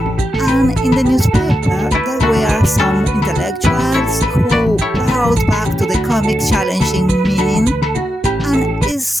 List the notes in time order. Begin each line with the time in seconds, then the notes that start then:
Already playing: A1 A4
0.05 A3 C#4 G4, high conga
0.18 G4, kick, high conga, maracas
0.33 A1 A4, snare
0.46 A3 C#4 G4 B4, muted nylon-string guitar stroke, snare, low agogo, maracas
0.64 high conga
0.76 A4, kick, snare, maracas
0.91 snare, high conga, low agogo
1.04 E3 A3 C#4 G4, high conga, low conga, maracas
1.20 A4, snare
1.33 D2 A3 D4 F#4, kick, snare, low agogo, maracas
1.49 A4, snare
1.62 A3 D4 F#4 A4, maracas
1.78 D4 F#4, snare
1.91 A3 B4, kick, snare, low agogo, maracas
1.95 A3 E4
2.20 D2 A3 D4 F#4 A4, snare, low conga, low agogo, maracas
2.35 D4 F#4, snare, high conga
2.49 B4, kick, maracas
2.64 D2, snare
2.77 A3 C#4 D4 F#4 A4, snare, low agogo, maracas
3.06 B4, kick, maracas
3.22 A4, snare, low agogo
3.35 D4 F#4, muted nylon-string guitar stroke, low conga, maracas
3.64 A1 E3 A3 C#4 E4 G4 B4, kick, snare, low agogo, maracas
3.79 snare
3.92 E3 A3 C#4 E4 G4 A4 C#5, maracas
4.08 A3 C#4 G4, snare
4.21 B4, kick, snare, low agogo, maracas
4.49 A1 E3 A3 C#4 F#4 G4 B4 D5, muted clean electric guitar stroke, snare, low conga, low agogo, maracas
4.65 A3 G4, muted nylon-string guitar stroke, high conga
4.78 E4 G4 C#5, kick, maracas
4.83 A4
4.94 A1 A4, snare
5.07 E3 A3 C#4 G4 B4, snare, low agogo, maracas
5.25 high conga
5.36 A4, kick, maracas
5.52 snare, low agogo
5.65 E3 A3 C#4 G4, low conga, maracas
5.81 A4, snare
5.94 D2 A3 D4 F#4, kick, snare, low agogo, maracas
6.09 A4, snare
6.22 A3 D4 F#4 A4, maracas
6.38 D4 F#4, snare
6.51 B4, kick, snare, low agogo, maracas
6.80 D2 A3 D4 F#4 A4, snare, low conga, low agogo, maracas
6.96 D4, muted nylon-string guitar stroke, high conga
7.09 B4, kick, maracas
7.24 D2, snare
7.38 A3 D4 F#4 A4, snare, low agogo, maracas
7.54 high conga
7.66 B4, kick, maracas
7.82 A4, snare, low agogo
7.95 A3 F#4, low conga, maracas
8.24 A1 E3 A3 C#4 G4, muted nylon-string guitar stroke, kick, snare, low agogo, maracas
8.39 snare
8.53 E3 A3 C#4 G4 A4, maracas
8.68 A3 C#4 G4
8.81 B4, kick, snare, low agogo, maracas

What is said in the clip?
and in the newspaper there were some intellectuals who brought back to the comic challenging meaning and its